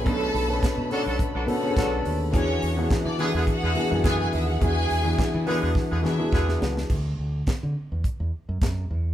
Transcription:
<<
  \new Staff \with { instrumentName = "String section" } { \time 4/4 \key d \lydian \tempo 4 = 105 <a b' b''>1 | <gis' e'' fis''>1~ | <gis' e'' fis''>1 | r1 | }
  \new Staff \with { instrumentName = "String section" } { \time 4/4 \key d \lydian <a' a''>4. r4 <fis' fis''>4 r8 | <cis' cis''>4 r16 <d' d''>16 r16 <e' e''>16 <fis' fis''>4 <gis' gis''>16 <gis' gis''>16 <e' e''>16 <fis' fis''>16 | <gis' gis''>4. r4 <e' e''>4 r8 | r1 | }
  \new Staff \with { instrumentName = "Grand piano" } { \time 4/4 \key d \lydian <b, b cis' d' a'>8. <b, b cis' d' a'>8. <b, b cis' d' a'>8. r16 <b, b cis' d' a'>16 <b, b cis' d' gis' a'>4 r16 | <e b d' fis' gis'>8. <e b d' fis' gis'>8. <e b d' fis' gis'>8. r16 <e b d' fis' gis'>16 <e b d' fis' gis'>4 r16 | <e b d' fis' gis'>8. <e b d' fis' gis'>8. <e b d' fis' b'>8. r16 <e b d' fis' gis'>16 <e b d' fis' gis'>4 r16 | r1 | }
  \new Staff \with { instrumentName = "Horn section" } { \time 4/4 \key d \lydian r4. <fis d' a'>16 <fis d' a'>16 r16 <fis d' a'>16 r8 <fis d' a'>8. r16 | r4. <d b gis'>16 <d b gis'>16 r16 <d b gis'>16 r8 <d b gis'>8. r16 | r4. <d b gis'>16 <d b gis'>16 r16 <d b gis'>16 r8 <d b gis'>8. r16 | r1 | }
  \new Staff \with { instrumentName = "Fingered electric bass" } { \clef bass \time 4/4 \key d \lydian b,,8 b,,8 r16 b,16 r16 b,,16 r16 b,,16 b,8 b,,8 dis,8 | e,8 e,8 r16 e16 r16 e,16 r16 e,16 r16 fis,16 fis,8 dis,8 | e,8 e,8 r16 e16 r16 e,16 r16 e,16 e8 e,8 cis,8 | d,8 d,8 r16 d16 r16 e,16 r16 e,16 r16 fis,16 fis,8 e,8 | }
  \new DrumStaff \with { instrumentName = "Drums" } \drummode { \time 4/4 <hh bd>8 hho8 <hc hh bd sn>8 hho8 <hh bd>8 hho8 <hc hh bd sn>8 hho8 | <hh bd>8 hho8 <hc hh bd sn>8 hho8 <hh bd>8 hho8 <hc hh bd sn>8 hho8 | <hh bd>8 hho8 <hc hh bd sn>8 hho8 <bd sn>8 sn8 <bd sn>16 sn16 sn16 sn16 | <cymc bd>4 <hc hh bd sn>4 <hh bd>4 <hc hh bd sn>4 | }
>>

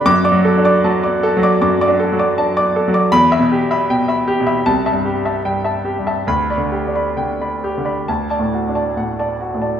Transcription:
<<
  \new Staff \with { instrumentName = "Grand piano" } { \time 4/4 \key d \mixolydian \tempo 4 = 76 << { d'''8 r2. r8 | b''8 r4. a''8 r4. | b''8 r4. a''8 r4. | } \\ { r16 <d'' d'''>16 a'16 <d'' d'''>16 a''16 <d'' d'''>16 a'16 <d'' d'''>16 d'''16 <d'' d'''>16 a'16 <d'' d'''>16 a''16 <d'' d'''>16 a'16 <d'' d'''>16 | r16 <e'' b''>16 g'16 <e'' b''>16 g''16 <e'' b''>16 g'16 <e'' b''>16 r16 <e'' a''>16 g'16 <e'' a''>16 g''16 <e'' a''>16 g'16 <e'' a''>16 | r16 <d'' b''>16 g'16 <d'' b''>16 g''16 <d'' b''>16 g'16 <d'' b''>16 r16 <d'' a''>16 fis'16 <d'' a''>16 fis''16 <d'' a''>16 fis'16 <d'' a''>16 | } >> }
  \new Staff \with { instrumentName = "Grand piano" } { \clef bass \time 4/4 \key d \mixolydian \tuplet 3/2 { fis,8 fis8 d'8 fis4 fis8 fis,8 d'8 fis8 d'4 fis8 } | \tuplet 3/2 { e,8 b,4 b,4 b,8 c,8 g,4 g,4 g,8 } | \tuplet 3/2 { d,8 d8 d'8 d4 d8 d,8 a,8 d'8 a,4 a,8 } | }
>>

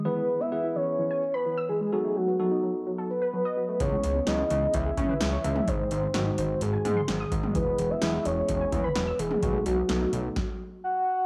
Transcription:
<<
  \new Staff \with { instrumentName = "Soft synth lead" } { \time 4/4 \key e \major \tempo 4 = 128 b'8. e''8. cis''4~ cis''16 b'8. gis'8 | gis'8 fis'4 r4 b'4. | cis''4 dis''4 e''4. e''8 | bis'4. bis'8 gis'4. r8 |
b'8. e''8. cis''4~ cis''16 b'8. gis'8 | gis'8 fis'4 r4. fis''4 | }
  \new Staff \with { instrumentName = "Tine electric piano" } { \time 4/4 \key e \major <b e' gis' b'>8. r16 <b e' gis' b'>4. r4. | <b dis' fis' a'>8. r16 <b dis' fis' a'>4. r4. | <b cis' e' gis'>8. r16 <b cis' e' gis'>4. r4. | <gis bis dis' gis'>8. r16 <gis bis dis' fis'>4. r4. |
<gis b e' gis'>8. r16 <gis b e' gis'>4. r4. | <a b dis' fis'>8. r16 <a b dis' a'>4 r2 | }
  \new Staff \with { instrumentName = "Synth pluck" } { \clef bass \time 4/4 \key e \major e16 gis16 e16 b16 e16 e'16 e16 r16 e16 gis''16 r16 b''16 e16 e'''16 e16 gis16 | fis16 a16 fis16 b16 fis16 dis'16 fis16 r16 fis16 a'16 r16 b'16 fis16 dis''16 fis16 a16 | e16 gis16 e16 b16 e16 cis'16 e16 r16 e16 gis'16 r16 b'16 e16 cis''16 e16 gis16 | dis16 gis16 dis16 bis16 dis16 dis'16 dis16 r16 dis16 gis''16 r16 bis''16 dis16 dis'''16 dis16 gis16 |
e16 gis16 e16 b16 e16 e'16 e16 r16 e16 gis''16 r16 b''16 e16 e'''16 e16 gis16 | fis16 a16 fis16 b16 fis16 dis'16 fis16 r2 r16 | }
  \new Staff \with { instrumentName = "Analog synth bass" } { \clef bass \time 4/4 \key e \major r1 | r1 | cis,8 cis,8 cis,8 cis,8 cis,8 cis8 cis,8 cis,8 | gis,,8 gis,,8 gis,,8 gis,,8 gis,,8 gis,8 gis,,8 gis,,8 |
e,,8 e,,8 e,,8 e,,8 e,,8 e,8 e,,8 e,,8 | b,,8 b,,8 b,,8 b,,8 r2 | }
  \new DrumStaff \with { instrumentName = "Drums" } \drummode { \time 4/4 r4 r4 r4 r4 | r4 r4 r4 r4 | <hh bd>8 hh8 <hh sn>8 hh8 <hh bd>8 <hh bd toml>8 <hh sn>8 hh16 toml16 | <hh bd>8 hh8 <hh sn>8 hh8 hh8 <hh toml>8 <hh sn>8 <hh bd>16 toml16 |
<hh bd>8 hh8 <hh sn>8 hh8 <hh bd>8 <hh bd toml>8 <hh sn>8 hh16 toml16 | <hh bd>8 hh8 <hh sn>8 hh8 <bd sn>4 r4 | }
>>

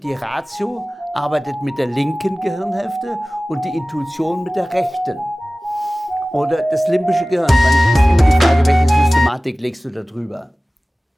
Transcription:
<<
  \new Staff \with { instrumentName = "Flute" } { \time 4/4 \key ees \minor \tempo 4 = 129 bes''4 aes''8 ges''8 f''8 ges''8 aes''8 bes''8 | aes''4 ges''8 f''8 ges''8 aes''8 aes''8 ges''8 | bes''4 aes''8 ges''8 f''8 ges''8 aes''8 bes''8 | aes''4 ges''8 f''8 ees''4 f''8 r8 |
bes''4 aes''8 ges''8 f''8 ges''8 aes''8 bes''8 | }
  \new Staff \with { instrumentName = "808-style bass" } { \clef bass \time 4/4 \key ees \minor r1 | r1 | r1 | r1 |
ees,8. bes,16 ees,8 ees,2~ ees,8 | }
  \new DrumStaff \with { instrumentName = "Drums" } \drummode { \time 4/4 r4 r4 r4 r4 | r4 r4 r4 r4 | r4 r4 r4 r4 | r4 r4 r4 r4 |
<cymc hh bd>8 hh8 <hh bd>8 <hh bd>16 hh16 <hc hh sn>8 hh8 hh8 hh8 | }
>>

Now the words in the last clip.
Die Ratio arbeitet mit der linken Gehirnhälfte und die Intuition mit der rechten. Oder das limbische Gehirn. Man ist immer die Frage, welche Systematik legst du da drüber?